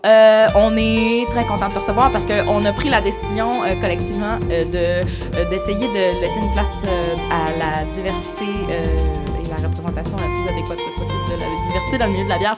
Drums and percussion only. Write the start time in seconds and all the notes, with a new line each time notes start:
0.49 kick, cabasa
0.66 cabasa
0.97 cabasa
1.10 cabasa
1.27 cabasa
1.39 high conga
1.56 low conga, cabasa
1.70 cabasa
1.88 cabasa
2.00 kick
2.18 high conga, cabasa
2.31 cabasa
2.48 cabasa
2.78 high conga, cabasa
2.91 kick, cabasa
3.09 cabasa
3.39 cabasa
3.52 cabasa
3.70 cabasa
3.82 high conga
3.99 low conga, cabasa
4.13 cabasa
4.30 cabasa
4.41 kick, high conga
4.60 high conga, cabasa
4.73 cabasa
4.91 cabasa
5.02 kick, low conga
5.21 high conga, cabasa
5.33 kick, cabasa
5.51 cabasa
5.81 cabasa
5.95 cabasa
6.12 cabasa
6.25 high conga
6.41 low conga, cabasa
6.55 cabasa
6.72 cabasa
6.84 kick
7.02 high conga, cabasa
7.16 cabasa
7.33 cabasa
7.63 high conga, cabasa
7.75 kick, cabasa
7.93 cabasa
8.24 cabasa
8.37 cabasa
8.54 cabasa
8.67 high conga
8.84 low conga, cabasa
8.97 cabasa
9.14 cabasa
9.27 kick, high conga
9.44 high conga, cabasa
9.58 cabasa
9.75 cabasa
9.88 kick, low conga
10.05 high conga, cabasa
10.18 kick, cabasa
10.35 cabasa
10.66 cabasa
10.79 cabasa
10.96 cabasa
11.10 high conga
11.27 low conga, cabasa
11.40 cabasa
11.57 cabasa
11.69 kick
11.87 high conga, cabasa
12.00 cabasa
12.17 cabasa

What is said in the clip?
Euh, on est très content de te recevoir parce qu'on a pris la décision euh, collectivement euh, de, d'essayer de laisser une place à la diversité et la représentation la plus adéquate possible de la diversité dans le milieu de la bière.